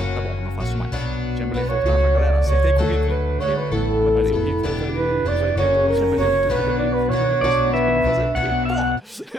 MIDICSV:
0, 0, Header, 1, 5, 480
1, 0, Start_track
1, 0, Key_signature, 2, "minor"
1, 0, Tempo, 619835
1, 709, Time_signature, 6, 3, 24, 8
1, 6976, End_track
2, 0, Start_track
2, 0, Title_t, "Pedal steel guitar"
2, 0, Program_c, 0, 26
2, 5741, Note_on_c, 0, 74, 83
2, 5990, Note_on_c, 0, 76, 84
2, 5992, Note_off_c, 0, 74, 0
2, 6463, Note_off_c, 0, 76, 0
2, 6467, Note_on_c, 0, 78, 78
2, 6692, Note_off_c, 0, 78, 0
2, 6702, Note_on_c, 0, 78, 76
2, 6976, Note_off_c, 0, 78, 0
2, 6976, End_track
3, 0, Start_track
3, 0, Title_t, "Flugelhorn"
3, 0, Program_c, 1, 56
3, 1187, Note_on_c, 1, 71, 82
3, 1308, Note_on_c, 1, 73, 92
3, 1319, Note_off_c, 1, 71, 0
3, 1683, Note_on_c, 1, 74, 96
3, 1694, Note_off_c, 1, 73, 0
3, 1917, Note_off_c, 1, 74, 0
3, 1920, Note_on_c, 1, 73, 99
3, 2139, Note_off_c, 1, 73, 0
3, 2157, Note_on_c, 1, 69, 87
3, 2378, Note_off_c, 1, 69, 0
3, 2400, Note_on_c, 1, 71, 84
3, 2631, Note_on_c, 1, 73, 97
3, 2643, Note_off_c, 1, 71, 0
3, 2766, Note_on_c, 1, 71, 78
3, 2778, Note_off_c, 1, 73, 0
3, 2887, Note_on_c, 1, 69, 70
3, 2899, Note_off_c, 1, 71, 0
3, 3599, Note_off_c, 1, 69, 0
3, 3846, Note_on_c, 1, 71, 99
3, 4088, Note_on_c, 1, 74, 103
3, 4100, Note_off_c, 1, 71, 0
3, 4314, Note_off_c, 1, 74, 0
3, 4319, Note_on_c, 1, 73, 98
3, 4538, Note_off_c, 1, 73, 0
3, 4558, Note_on_c, 1, 70, 89
3, 4778, Note_off_c, 1, 70, 0
3, 4796, Note_on_c, 1, 73, 105
3, 5031, Note_on_c, 1, 71, 91
3, 5042, Note_off_c, 1, 73, 0
3, 5253, Note_off_c, 1, 71, 0
3, 5257, Note_on_c, 1, 74, 96
3, 5371, Note_on_c, 1, 71, 89
3, 5383, Note_off_c, 1, 74, 0
3, 5492, Note_on_c, 1, 73, 105
3, 5503, Note_off_c, 1, 71, 0
3, 5980, Note_off_c, 1, 73, 0
3, 5983, Note_on_c, 1, 71, 90
3, 6434, Note_off_c, 1, 71, 0
3, 6976, End_track
4, 0, Start_track
4, 0, Title_t, "Twelve-string acoustic guitar"
4, 0, Program_c, 2, 25
4, 0, Note_on_c, 2, 49, 60
4, 0, Note_on_c, 2, 54, 72
4, 0, Note_on_c, 2, 58, 67
4, 0, Note_on_c, 2, 61, 65
4, 0, Note_on_c, 2, 66, 68
4, 1, Note_on_c, 2, 42, 60
4, 461, Note_off_c, 2, 61, 0
4, 463, Note_off_c, 2, 66, 0
4, 466, Note_on_c, 2, 66, 59
4, 470, Note_on_c, 2, 61, 54
4, 472, Note_off_c, 2, 58, 0
4, 474, Note_off_c, 2, 49, 0
4, 475, Note_off_c, 2, 42, 0
4, 480, Note_off_c, 2, 54, 0
4, 480, Note_on_c, 2, 58, 57
4, 483, Note_on_c, 2, 54, 43
4, 708, Note_off_c, 2, 54, 0
4, 708, Note_off_c, 2, 66, 0
4, 710, Note_off_c, 2, 61, 0
4, 712, Note_on_c, 2, 47, 83
4, 715, Note_off_c, 2, 58, 0
4, 718, Note_on_c, 2, 54, 87
4, 719, Note_on_c, 2, 59, 76
4, 722, Note_on_c, 2, 62, 77
4, 725, Note_on_c, 2, 66, 82
4, 1183, Note_off_c, 2, 54, 0
4, 1191, Note_off_c, 2, 47, 0
4, 1192, Note_on_c, 2, 54, 63
4, 1193, Note_off_c, 2, 59, 0
4, 1196, Note_off_c, 2, 62, 0
4, 1198, Note_off_c, 2, 66, 0
4, 1202, Note_on_c, 2, 59, 57
4, 1208, Note_on_c, 2, 62, 55
4, 1209, Note_on_c, 2, 66, 62
4, 1429, Note_off_c, 2, 66, 0
4, 1431, Note_off_c, 2, 54, 0
4, 1436, Note_off_c, 2, 59, 0
4, 1438, Note_on_c, 2, 66, 63
4, 1439, Note_off_c, 2, 62, 0
4, 1440, Note_on_c, 2, 57, 61
4, 1445, Note_on_c, 2, 54, 53
4, 1447, Note_on_c, 2, 49, 52
4, 1902, Note_off_c, 2, 66, 0
4, 1912, Note_on_c, 2, 66, 50
4, 1916, Note_off_c, 2, 57, 0
4, 1918, Note_off_c, 2, 54, 0
4, 1919, Note_off_c, 2, 49, 0
4, 1920, Note_on_c, 2, 61, 55
4, 1924, Note_on_c, 2, 57, 43
4, 2150, Note_off_c, 2, 57, 0
4, 2151, Note_off_c, 2, 66, 0
4, 2153, Note_on_c, 2, 50, 61
4, 2153, Note_on_c, 2, 54, 67
4, 2155, Note_off_c, 2, 61, 0
4, 2159, Note_on_c, 2, 57, 77
4, 2161, Note_on_c, 2, 62, 72
4, 2165, Note_on_c, 2, 66, 82
4, 2626, Note_off_c, 2, 54, 0
4, 2632, Note_off_c, 2, 50, 0
4, 2632, Note_off_c, 2, 57, 0
4, 2636, Note_off_c, 2, 62, 0
4, 2636, Note_on_c, 2, 54, 60
4, 2638, Note_off_c, 2, 66, 0
4, 2641, Note_on_c, 2, 57, 62
4, 2646, Note_on_c, 2, 62, 60
4, 2650, Note_on_c, 2, 66, 72
4, 2873, Note_off_c, 2, 54, 0
4, 2874, Note_off_c, 2, 66, 0
4, 2876, Note_off_c, 2, 57, 0
4, 2877, Note_on_c, 2, 69, 59
4, 2878, Note_off_c, 2, 62, 0
4, 2881, Note_on_c, 2, 64, 61
4, 2887, Note_on_c, 2, 59, 52
4, 2891, Note_on_c, 2, 57, 59
4, 3341, Note_off_c, 2, 69, 0
4, 3350, Note_off_c, 2, 64, 0
4, 3350, Note_on_c, 2, 69, 48
4, 3359, Note_off_c, 2, 59, 0
4, 3359, Note_on_c, 2, 64, 49
4, 3361, Note_off_c, 2, 57, 0
4, 3370, Note_on_c, 2, 59, 43
4, 3586, Note_off_c, 2, 59, 0
4, 3589, Note_on_c, 2, 52, 90
4, 3591, Note_off_c, 2, 69, 0
4, 3595, Note_off_c, 2, 64, 0
4, 3595, Note_on_c, 2, 59, 77
4, 3602, Note_on_c, 2, 62, 85
4, 3604, Note_on_c, 2, 67, 81
4, 4060, Note_off_c, 2, 52, 0
4, 4064, Note_off_c, 2, 59, 0
4, 4066, Note_off_c, 2, 62, 0
4, 4069, Note_on_c, 2, 52, 66
4, 4073, Note_on_c, 2, 59, 70
4, 4075, Note_on_c, 2, 62, 60
4, 4077, Note_off_c, 2, 67, 0
4, 4086, Note_on_c, 2, 67, 66
4, 4310, Note_off_c, 2, 52, 0
4, 4312, Note_off_c, 2, 59, 0
4, 4312, Note_off_c, 2, 67, 0
4, 4313, Note_off_c, 2, 62, 0
4, 4316, Note_on_c, 2, 66, 61
4, 4317, Note_on_c, 2, 58, 71
4, 4317, Note_on_c, 2, 61, 72
4, 4322, Note_on_c, 2, 49, 61
4, 4325, Note_on_c, 2, 54, 60
4, 4330, Note_on_c, 2, 42, 55
4, 4782, Note_off_c, 2, 66, 0
4, 4785, Note_off_c, 2, 61, 0
4, 4785, Note_on_c, 2, 66, 53
4, 4794, Note_off_c, 2, 58, 0
4, 4794, Note_on_c, 2, 61, 45
4, 4796, Note_off_c, 2, 49, 0
4, 4800, Note_off_c, 2, 42, 0
4, 4800, Note_off_c, 2, 54, 0
4, 4802, Note_on_c, 2, 58, 49
4, 4803, Note_on_c, 2, 54, 48
4, 5025, Note_off_c, 2, 54, 0
4, 5027, Note_off_c, 2, 66, 0
4, 5031, Note_on_c, 2, 47, 80
4, 5032, Note_off_c, 2, 61, 0
4, 5034, Note_on_c, 2, 54, 71
4, 5035, Note_off_c, 2, 58, 0
4, 5038, Note_on_c, 2, 59, 79
4, 5039, Note_on_c, 2, 62, 90
4, 5046, Note_on_c, 2, 66, 87
4, 5500, Note_off_c, 2, 54, 0
4, 5505, Note_off_c, 2, 59, 0
4, 5509, Note_on_c, 2, 54, 59
4, 5510, Note_off_c, 2, 47, 0
4, 5514, Note_off_c, 2, 62, 0
4, 5514, Note_off_c, 2, 66, 0
4, 5514, Note_on_c, 2, 59, 61
4, 5522, Note_on_c, 2, 62, 66
4, 5524, Note_on_c, 2, 66, 77
4, 5749, Note_off_c, 2, 54, 0
4, 5752, Note_off_c, 2, 59, 0
4, 5752, Note_off_c, 2, 62, 0
4, 5752, Note_off_c, 2, 66, 0
4, 5761, Note_on_c, 2, 62, 69
4, 5762, Note_on_c, 2, 66, 75
4, 5767, Note_on_c, 2, 59, 58
4, 5770, Note_on_c, 2, 54, 59
4, 5771, Note_on_c, 2, 47, 57
4, 6225, Note_off_c, 2, 66, 0
4, 6230, Note_off_c, 2, 62, 0
4, 6234, Note_on_c, 2, 66, 50
4, 6237, Note_off_c, 2, 59, 0
4, 6239, Note_off_c, 2, 47, 0
4, 6239, Note_off_c, 2, 54, 0
4, 6239, Note_on_c, 2, 62, 54
4, 6250, Note_on_c, 2, 59, 46
4, 6466, Note_off_c, 2, 59, 0
4, 6468, Note_off_c, 2, 62, 0
4, 6471, Note_off_c, 2, 66, 0
4, 6472, Note_on_c, 2, 47, 60
4, 6472, Note_on_c, 2, 54, 65
4, 6475, Note_on_c, 2, 59, 81
4, 6477, Note_on_c, 2, 62, 70
4, 6483, Note_on_c, 2, 66, 79
4, 6939, Note_off_c, 2, 54, 0
4, 6945, Note_off_c, 2, 59, 0
4, 6948, Note_on_c, 2, 54, 58
4, 6949, Note_off_c, 2, 47, 0
4, 6952, Note_off_c, 2, 62, 0
4, 6955, Note_off_c, 2, 66, 0
4, 6976, Note_off_c, 2, 54, 0
4, 6976, End_track
5, 0, Start_track
5, 0, Title_t, "Fingered electric bass"
5, 0, Program_c, 3, 33
5, 0, Note_on_c, 3, 30, 87
5, 441, Note_off_c, 3, 30, 0
5, 466, Note_on_c, 3, 34, 76
5, 696, Note_off_c, 3, 34, 0
5, 703, Note_on_c, 3, 35, 76
5, 1163, Note_off_c, 3, 35, 0
5, 1190, Note_on_c, 3, 35, 76
5, 1418, Note_off_c, 3, 35, 0
5, 1425, Note_on_c, 3, 37, 82
5, 1884, Note_off_c, 3, 37, 0
5, 1908, Note_on_c, 3, 37, 83
5, 2137, Note_off_c, 3, 37, 0
5, 2143, Note_on_c, 3, 38, 79
5, 2603, Note_off_c, 3, 38, 0
5, 2623, Note_on_c, 3, 50, 72
5, 2855, Note_off_c, 3, 50, 0
5, 2867, Note_on_c, 3, 33, 89
5, 3325, Note_off_c, 3, 33, 0
5, 3346, Note_on_c, 3, 29, 89
5, 3576, Note_off_c, 3, 29, 0
5, 3588, Note_on_c, 3, 28, 95
5, 4045, Note_off_c, 3, 28, 0
5, 4063, Note_on_c, 3, 29, 81
5, 4295, Note_off_c, 3, 29, 0
5, 4301, Note_on_c, 3, 30, 90
5, 4761, Note_off_c, 3, 30, 0
5, 4775, Note_on_c, 3, 30, 92
5, 5010, Note_off_c, 3, 30, 0
5, 5021, Note_on_c, 3, 35, 81
5, 5481, Note_off_c, 3, 35, 0
5, 5499, Note_on_c, 3, 47, 81
5, 5732, Note_off_c, 3, 47, 0
5, 5744, Note_on_c, 3, 35, 83
5, 6202, Note_off_c, 3, 35, 0
5, 6226, Note_on_c, 3, 35, 100
5, 6455, Note_off_c, 3, 35, 0
5, 6471, Note_on_c, 3, 35, 86
5, 6925, Note_off_c, 3, 35, 0
5, 6943, Note_on_c, 3, 47, 66
5, 6976, Note_off_c, 3, 47, 0
5, 6976, End_track
0, 0, End_of_file